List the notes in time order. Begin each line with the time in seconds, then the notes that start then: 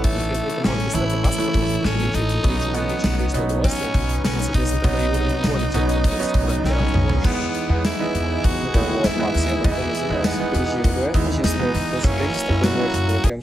Already playing: A1 E3 A3 C#4 E4 A4 C#5 A5
0.04 A3, kick, closed hi-hat
0.19 closed hi-hat
0.34 closed hi-hat
0.49 closed hi-hat
0.64 A1 C#4, snare
0.80 closed hi-hat
0.93 A1 E3 A3 C#4 E4, closed hi-hat
1.10 closed hi-hat
1.24 E4, kick, closed hi-hat
1.38 E3 A3 C#4 E4, closed hi-hat
1.54 A1, kick, closed hi-hat
1.69 closed hi-hat
1.84 A1 C#4, snare
2.00 closed hi-hat
2.14 A1 D#4, closed hi-hat
2.29 closed hi-hat
2.43 B1 F#3 B3 C#4 D#4 B4 F#5, kick, closed hi-hat
2.59 closed hi-hat
2.73 F#3 B3 C#4 D#4, closed hi-hat
2.89 closed hi-hat
3.04 B1, snare, tambourine
3.19 closed hi-hat
3.34 B1 F#3 B3 C#4 D#4, closed hi-hat
3.49 closed hi-hat
3.64 C#4, kick, closed hi-hat
3.79 closed hi-hat
3.94 B1, kick, closed hi-hat
4.09 closed hi-hat
4.24 B1 C#4, snare, tambourine
4.39 closed hi-hat
4.54 B1 D#4, kick, closed hi-hat
4.69 closed hi-hat
4.84 B1 F#3 B3 C#4 D#4, kick, closed hi-hat
4.99 closed hi-hat
5.14 closed hi-hat
5.29 closed hi-hat
5.44 B1, snare, tambourine
5.59 closed hi-hat
5.74 B1 F#3 B3 C#4 D#4, closed hi-hat
5.89 closed hi-hat
6.04 kick, closed hi-hat
6.19 F#3 B3 C#4 D#4, closed hi-hat
6.34 B1, kick, closed hi-hat
6.49 closed hi-hat
6.64 B1 C#4, snare
6.79 high tom
6.94 B1, mid tom
7.09 floor tom
7.24 E2 E3 G#3 B3 D#4 G#4 B4 D#5 G#5, kick, crash
7.55 closed hi-hat
7.69 E2 E3 G#3 B3 D#4
7.85 E4, snare, closed hi-hat, tambourine
7.99 E3 G#3 B3 D#5
8.14 E2, closed hi-hat
8.44 E2 F#4, kick, closed hi-hat
8.74 D#2 G#3 B3 D#4 E4, kick, closed hi-hat
9.04 E2 E4, snare, closed hi-hat, tambourine
9.19 E3 G#3 B3 D#5
9.34 D#2, open hi-hat
9.49 closed hi-hat
9.64 E2 E3 G#3 B3 E4 D#5, kick, closed hi-hat
9.95 closed hi-hat
10.09 E2 E3 G#3 B3 D#4
10.24 B3, snare, closed hi-hat, tambourine
10.39 E3 G#3 B3 D#4
10.54 E2, closed hi-hat
10.84 E2, kick, closed hi-hat
11.14 D#2 G#3 B3 D#4 E4, kick, closed hi-hat
11.44 E2 D#4, snare, closed hi-hat, tambourine
11.59 E3 G#3 B3 D#4
11.74 E2, open hi-hat
12.03 F#2 F#3 A#3 C#4 E4 F#4 C#5 E5 A#5, kick, closed hi-hat
12.34 closed hi-hat
12.49 F#2 F#3 A#3 C#4 E4
12.64 F#4, snare, closed hi-hat, tambourine
12.78 F#3 A#3 C#4 E4
12.94 F#2, closed hi-hat
13.09 closed hi-hat
13.24 F#2 G#4, kick, closed hi-hat